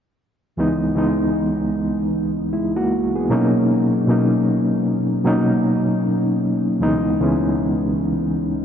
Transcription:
0.57 0.87 C#2 medium
0.57 0.88 E3 medium
0.57 0.88 G#3 medium
0.57 0.88 B3 medium
0.57 0.89 D#4 medium
0.95 1.79 C#2 medium
0.95 1.80 E3 medium
0.95 1.80 G#3 medium
0.95 1.80 B3 medium
0.95 1.81 D#4 medium
2.53 2.75 G#3 soft
2.53 2.75 E4 medium
2.76 3.13 A#3 medium
2.76 3.13 F#4 medium
3.15 3.53 B3 soft
3.15 3.52 G#4 medium
3.29 3.95 B2 medium
3.29 3.96 F#3 medium
3.29 3.96 A#3 medium
3.29 3.96 C#4 medium
3.29 3.97 D#4 medium
4.07 4.91 B2 medium
4.07 4.92 F#3 medium
4.07 4.92 A#3 medium
4.07 4.92 C#4 medium
4.07 4.93 D#4 medium
5.24 6.36 B2 medium
5.24 6.36 F#3 medium
5.24 6.37 A#3 medium
5.24 6.37 C#4 medium
5.24 6.37 D#4 medium
6.80 7.10 C#2 medium
6.80 7.11 E3 medium
6.80 7.11 G#3 medium
6.80 7.11 B3 medium
6.80 7.12 D#4 medium
7.20 8.03 C#2 medium
7.20 8.04 E3 medium
7.20 8.04 G#3 medium
7.20 8.05 B3 medium
7.20 8.05 C#4 medium

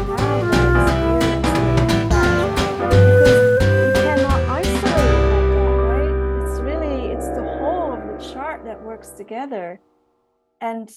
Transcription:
0.07 0.18 G4 medium
0.17 0.48 A1 medium
0.17 0.39 D3 medium
0.17 0.40 F3 medium
0.17 0.40 B3 medium
0.17 0.40 D4 medium
0.17 0.40 G4 medium
0.17 0.43 G4 loud
0.17 brush sweep soft
0.17 kick soft
0.17 snare soft
0.42 0.90 F4 medium
0.52 0.82 B1 medium
0.52 0.64 D3 medium
0.52 0.64 F3 medium
0.52 0.64 B3 medium
0.52 0.64 D4 medium
0.52 0.64 G4 medium
0.52 kick soft
0.52 snare medium
0.52 hi-hat pedal medium
0.74 0.86 E3 medium
0.74 0.86 G3 medium
0.74 0.86 B3 medium
0.74 0.86 C4 medium
0.74 0.86 E4 medium
0.87 1.14 C2 medium
0.87 1.09 C3 medium
0.87 1.09 G3 medium
0.87 1.09 B3 medium
0.87 1.09 E4 medium
0.87 1.44 E4 loud
0.87 1.09 G4 medium
0.87 brush sweep medium
0.87 kick soft
0.87 snare soft
1.20 1.51 C2 medium
1.20 1.32 C3 medium
1.20 1.32 G3 medium
1.20 1.32 B3 medium
1.20 1.32 E4 medium
1.20 1.33 G4 medium
1.20 snare medium
1.20 hi-hat pedal medium
1.43 1.54 E3 medium
1.43 1.54 G3 medium
1.43 1.54 B3 medium
1.43 1.54 C4 medium
1.43 1.55 E4 medium
1.43 2.08 E4 medium
1.43 snare medium
1.55 1.85 B1 medium
1.55 1.77 C3 medium
1.55 1.77 G3 medium
1.55 1.77 B3 medium
1.55 1.77 E4 medium
1.55 1.77 G4 medium
1.55 mid tom medium
1.77 mid tom loud
1.89 2.19 A1 medium
1.89 2.01 C3 medium
1.89 2.01 G3 medium
1.89 2.01 B3 medium
1.89 2.01 E4 medium
1.89 2.01 G4 medium
1.89 snare medium
1.89 hi-hat pedal medium
2.11 2.45 F4 medium
2.11 kick medium
2.11 crash medium
2.23 2.57 D2 medium
2.23 2.45 D3 medium
2.23 2.45 F3 medium
2.23 2.45 B3 medium
2.23 2.45 D4 medium
2.23 2.45 G4 medium
2.23 brush sweep medium
2.23 kick soft
2.23 snare soft
2.43 2.88 G4 loud
2.56 2.91 F2 medium
2.56 2.69 D3 medium
2.56 2.69 F3 medium
2.56 2.69 B3 medium
2.56 2.69 D4 medium
2.56 2.69 G4 medium
2.56 kick soft
2.56 snare medium
2.56 hi-hat pedal medium
2.79 2.91 F3 medium
2.79 2.91 G3 medium
2.79 2.91 B3 medium
2.79 2.91 D4 medium
2.79 2.91 F4 medium
2.88 3.25 G2 medium
2.88 3.13 D3 medium
2.88 3.13 F3 medium
2.88 3.13 B3 medium
2.88 3.13 D4 medium
2.88 3.13 G4 medium
2.88 3.59 B4 loud
2.88 brush sweep soft
2.88 kick soft
2.88 snare soft
3.25 3.59 A2 medium
3.25 3.37 D3 medium
3.25 3.37 F3 medium
3.25 3.37 B3 medium
3.25 3.37 D4 medium
3.25 3.37 G4 medium
3.25 kick soft
3.25 snare medium
3.25 hi-hat pedal medium
3.57 3.94 G2 medium
3.57 3.82 C3 medium
3.57 3.82 G3 medium
3.57 3.82 B3 medium
3.57 3.82 E4 medium
3.57 3.82 G4 medium
3.57 4.62 C5 loud
3.57 brush sweep soft
3.57 kick soft
3.57 snare soft
3.94 4.28 F2 medium
3.94 4.07 C3 medium
3.94 4.07 G3 medium
3.94 4.07 B3 medium
3.94 4.07 E4 medium
3.94 4.07 G4 medium
3.94 kick soft
3.94 snare medium
3.94 hi-hat pedal medium
4.17 snare soft
4.29 4.62 E2 medium
4.29 4.51 C3 medium
4.29 4.51 G3 medium
4.29 4.51 B3 medium
4.29 4.51 E4 medium
4.29 4.51 G4 medium
4.29 brush sweep soft
4.29 kick soft
4.29 snare soft
4.63 4.96 D2 medium
4.63 4.75 C3 medium
4.63 4.75 G3 medium
4.63 4.75 B3 medium
4.63 4.75 E4 medium
4.63 4.75 G4 medium
4.63 hi-hat pedal medium
4.75 snare medium
4.84 9.06 C3 medium
4.84 4.97 E3 medium
4.84 4.90 G3 medium
4.84 4.96 B3 medium
4.84 4.97 C4 medium
4.84 4.97 E4 medium
4.84 snare medium
4.91 9.12 G3 medium
4.97 9.14 C2 medium
4.97 9.18 C3 medium
4.97 9.19 G3 medium
4.97 9.18 B3 medium
4.97 9.20 B3 medium
4.97 9.20 E4 medium
4.97 9.20 G4 medium
4.97 kick medium
4.97 crash medium
5.04 9.25 D4 medium
5.10 9.28 E4 medium
5.19 cymbal swell soft
5.33 9.18 G4 soft
5.40 9.22 B4 soft
5.48 9.26 D5 soft
5.57 9.31 G5 soft
5.67 9.35 B5 soft
5.78 9.41 D6 soft
5.90 9.47 G6 soft

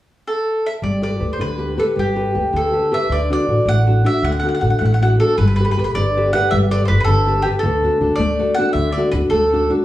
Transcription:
0.28 0.66 A4 medium
0.66 0.71 E5 medium
0.82 1.08 G1 medium
0.82 1.20 G3 soft
0.82 1.02 D5 medium
1.02 1.18 G4 soft
1.02 1.19 A4 soft
1.02 1.19 B4 soft
1.02 1.32 D5 medium
1.19 1.33 D2 medium
1.19 1.52 G4 soft
1.19 1.52 A4 soft
1.19 1.52 B4 soft
1.33 1.40 C5 soft
1.39 1.77 D2 medium
1.39 1.77 D3 soft
1.39 1.77 B4 medium
1.58 1.76 G4 soft
1.58 1.77 A4 soft
1.58 1.77 B4 soft
1.77 2.09 G4 soft
1.77 2.09 A4 soft
1.77 1.85 A4 medium
1.77 2.09 B4 soft
1.96 2.22 G1 medium
1.96 2.34 G3 soft
1.96 2.56 G4 medium
2.15 2.33 G4 soft
2.15 2.34 A4 soft
2.15 2.34 B4 soft
2.34 2.47 D2 medium
2.34 2.65 G4 soft
2.34 2.66 A4 soft
2.34 2.66 B4 soft
2.53 2.90 D2 medium
2.53 2.90 D3 soft
2.53 2.94 A4 medium
2.72 2.90 G4 soft
2.72 2.91 A4 soft
2.72 2.92 B4 soft
2.92 3.06 G4 soft
2.92 3.06 A4 soft
2.92 3.07 B4 medium
2.92 3.11 E5 medium
3.09 3.34 D2 medium
3.09 3.46 D3 medium
3.09 3.32 D5 medium
3.30 3.47 D4 soft
3.30 3.47 F#4 soft
3.30 3.48 A4 soft
3.30 3.68 D5 medium
3.47 3.59 A1 medium
3.47 3.79 D4 soft
3.47 3.79 F#4 soft
3.47 3.79 A4 soft
3.65 4.02 A1 medium
3.65 4.04 A3 soft
3.65 4.03 F#5 medium
3.86 4.03 D4 soft
3.86 4.03 F#4 soft
3.86 4.04 A4 soft
4.04 4.35 D4 medium
4.04 4.35 F#4 soft
4.04 4.36 A4 soft
4.04 4.22 E5 medium
4.22 4.48 D2 medium
4.22 4.60 D3 soft
4.22 4.31 F#5 medium
4.32 4.38 F#5 soft
4.40 4.61 D4 soft
4.40 4.46 F#5 soft
4.44 4.61 F#4 soft
4.44 4.61 A4 soft
4.49 4.53 F#5 soft
4.55 4.60 F#5 medium
4.61 4.74 A1 medium
4.61 4.93 D4 soft
4.61 4.93 F#4 soft
4.61 4.93 A4 soft
4.61 4.68 F#5 medium
4.70 4.76 F#5 soft
4.79 5.18 A1 medium
4.79 5.19 A3 medium
4.79 4.84 F#5 soft
4.85 4.92 F#5 soft
4.94 5.01 F#5 medium
5.02 5.18 D4 soft
5.02 5.19 F#4 soft
5.02 5.19 A4 soft
5.02 5.08 F#5 medium
5.19 5.34 D4 medium
5.19 5.34 F#4 soft
5.19 5.37 A4 medium
5.19 5.35 A4 soft
5.38 5.64 G1 medium
5.38 5.77 G3 medium
5.38 5.45 B4 medium
5.48 5.55 B4 medium
5.56 5.76 G4 soft
5.56 5.77 A4 soft
5.56 5.62 B4 medium
5.60 5.77 B4 soft
5.65 5.70 B4 medium
5.71 5.77 B4 medium
5.77 5.90 G1 medium
5.77 6.08 G4 soft
5.77 6.09 A4 soft
5.77 6.09 B4 soft
5.77 5.83 B4 soft
5.84 5.91 B4 medium
5.95 6.32 G1 medium
5.95 6.34 D3 medium
5.95 6.31 D5 medium
6.17 6.33 G4 soft
6.17 6.34 A4 soft
6.17 6.33 B4 soft
6.33 6.64 G4 soft
6.33 6.65 A4 soft
6.33 6.65 B4 medium
6.33 6.50 F#5 medium
6.51 6.77 G1 medium
6.51 6.89 G3 medium
6.51 6.56 E5 medium
6.71 6.89 G4 soft
6.71 6.89 A4 soft
6.71 6.89 B4 medium
6.71 6.84 D5 medium
6.85 6.99 B4 medium
6.85 6.90 C5 medium
6.90 7.02 G1 medium
6.90 7.20 G4 soft
6.90 7.21 A4 soft
6.90 7.21 B4 soft
7.00 7.04 B4 medium
7.04 7.44 G1 medium
7.04 7.45 D3 medium
7.04 7.45 A4 medium
7.27 7.44 G4 soft
7.27 7.44 A4 soft
7.27 7.44 B4 soft
7.42 7.48 G4 medium
7.42 7.60 G4 medium
7.42 7.60 A4 soft
7.42 7.60 B4 medium
7.59 7.88 D2 medium
7.59 8.00 D3 medium
7.59 8.19 A4 medium
7.83 8.00 D4 soft
7.83 8.00 F#4 soft
7.83 8.00 A4 soft
8.01 8.13 D2 medium
8.01 8.31 D4 soft
8.01 8.32 F#4 soft
8.01 8.32 A4 soft
8.16 8.55 D2 medium
8.16 8.56 A3 medium
8.16 8.53 D5 medium
8.39 8.57 D4 soft
8.39 8.58 F#4 soft
8.39 8.58 A4 soft
8.54 8.88 D4 soft
8.54 8.73 F#5 medium
8.59 8.89 F#4 soft
8.59 8.89 A4 medium
8.73 9.00 D2 medium
8.73 9.13 D3 soft
8.73 8.93 E5 medium
8.93 9.11 D5 medium
8.97 9.13 D4 soft
8.97 9.14 F#4 soft
8.97 9.14 A4 soft
9.12 9.25 D2 medium
9.12 9.45 D4 soft
9.12 9.45 F#4 soft
9.12 9.45 A4 soft
9.12 9.17 B4 medium
9.30 9.69 D2 medium
9.30 9.70 A3 soft
9.30 9.71 A4 medium
9.53 9.69 D4 soft
9.53 9.69 F#4 soft
9.53 9.69 A4 soft
9.70 9.85 D4 soft
9.70 9.85 F#4 soft
9.70 9.85 A4 medium

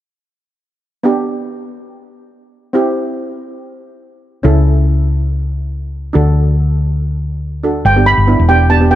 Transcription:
1.03 2.71 B3 medium
1.03 2.71 D4 medium
1.03 2.72 G4 medium
2.73 4.41 C4 medium
2.73 4.41 E4 medium
2.73 4.42 G4 medium
4.43 6.11 C#2 medium
4.43 6.11 C#4 medium
4.43 6.11 E4 medium
4.43 6.12 A4 medium
6.13 7.82 D2 medium
6.13 7.60 D4 medium
6.13 7.61 F#4 medium
6.13 7.61 A4 medium
7.63 7.85 D4 soft
7.63 7.85 F#4 soft
7.63 7.85 A4 medium
7.85 8.14 G1 medium
7.85 8.07 G5 medium
7.96 8.15 B3 medium
7.96 8.15 D4 medium
7.96 8.16 G4 medium
8.06 8.50 B5 medium
8.18 8.36 G1 medium
8.27 8.41 B3 medium
8.27 8.41 D4 medium
8.27 8.41 E4 medium
8.39 8.95 E1 medium
8.49 8.62 B3 medium
8.49 8.62 D4 medium
8.49 8.62 G4 medium
8.49 8.71 G5 medium
8.70 8.77 B3 medium
8.70 8.77 D4 medium
8.70 8.77 G4 medium
8.70 8.92 A5 medium
8.80 8.87 B3 medium
8.80 8.87 D4 medium
8.80 8.87 G4 medium
8.91 8.95 B3 medium
8.91 8.95 D4 medium
8.91 8.95 G4 medium
8.91 8.95 G5 medium

